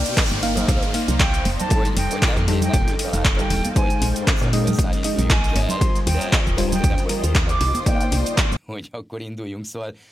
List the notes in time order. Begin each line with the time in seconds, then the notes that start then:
Already playing: A#3 D#4 A#4 C5 D5 F5 G5 A#5, downlifter
0.06 closed hi-hat, shaker
0.17 kick, snare, clap, closed hi-hat, ride, shaker
0.31 G1, snare, shaker
0.43 A#3 D#4 F5, open hi-hat, ride
0.57 closed hi-hat, low conga, shaker
0.68 C2, kick, closed hi-hat, ride, shaker
0.83 snare, closed hi-hat, shaker
0.94 A#3 D#4 F5, open hi-hat, ride
1.08 C2, closed hi-hat, low conga, shaker
1.20 G5, kick, snare, clap, closed hi-hat, ride, shaker
1.33 closed hi-hat, ride, shaker
1.45 F1, open hi-hat, ride, high conga
1.53 A4 F5
1.60 A5, closed hi-hat, low conga, shaker
1.70 G3 D#4 A4, kick, closed hi-hat, ride, shaker
1.85 snare, closed hi-hat, shaker
1.96 F1 G5, open hi-hat, ride
2.10 snare, closed hi-hat, shaker
2.22 kick, snare, clap, closed hi-hat, ride, shaker
2.36 F2, ride, shaker
2.48 G3 D#4 A4, open hi-hat, ride
2.62 G5, snare, closed hi-hat, low conga, shaker
2.73 F1, kick, closed hi-hat, ride, shaker
2.87 snare, closed hi-hat, shaker
2.99 open hi-hat, ride
3.13 F1, closed hi-hat, shaker
3.25 kick, snare, clap, closed hi-hat, ride, shaker
3.39 G3 D#4 A4 G5, snare, closed hi-hat, shaker
3.50 D#1, snare, open hi-hat, ride
3.65 closed hi-hat, high conga, shaker
3.76 G#3 C4 D#4 C5 G#5, kick, closed hi-hat, ride, shaker
3.81 A#4
3.90 closed hi-hat, shaker
4.02 A#1, open hi-hat, ride
4.09 D#5
4.16 closed hi-hat, shaker
4.27 kick, snare, clap, closed hi-hat, ride, shaker
4.31 G#5
4.41 A#2, snare, shaker
4.53 G#3 D#4 D#5, open hi-hat, ride
4.67 closed hi-hat, low conga, shaker
4.79 A#1, kick, closed hi-hat, ride, shaker
4.93 snare, closed hi-hat, shaker
5.03 G#3 D#4 D#5, open hi-hat, ride
5.18 A#1, closed hi-hat, low conga, shaker
5.29 G#5, kick, snare, clap, closed hi-hat, ride, shaker
5.44 closed hi-hat, ride, shaker
5.55 G#1, open hi-hat, ride, high conga
5.69 C6, closed hi-hat, low conga, shaker
5.81 G3 F4 C5, kick, closed hi-hat, ride, shaker
5.86 C5
5.95 snare, closed hi-hat, shaker
6.07 D#2 G5, open hi-hat, ride
6.21 snare, closed hi-hat, shaker
6.32 kick, snare, clap, closed hi-hat, ride, shaker
6.47 D#1, ride, shaker
6.53 G5
6.58 G3 F4 C5, open hi-hat, ride
6.72 G5, snare, closed hi-hat, low conga, shaker
6.83 D#2, kick, closed hi-hat, ride, shaker
6.97 snare, closed hi-hat, shaker
7.09 G3 F4 A#4, open hi-hat, ride
7.24 D#2, closed hi-hat, shaker
7.35 kick, snare, clap, closed hi-hat, ride, shaker
7.49 D6, snare, closed hi-hat, shaker
7.60 C2, snare, open hi-hat, ride
7.75 closed hi-hat, high conga, shaker
7.86 A#3 D#4 D5 G5, kick, closed hi-hat, ride, shaker
8.01 closed hi-hat, shaker
8.12 C2, open hi-hat, ride
8.18 A#5
8.26 closed hi-hat, shaker
8.34 D5, kick, snare, clap, closed hi-hat, ride, shaker
8.52 G1, snare, shaker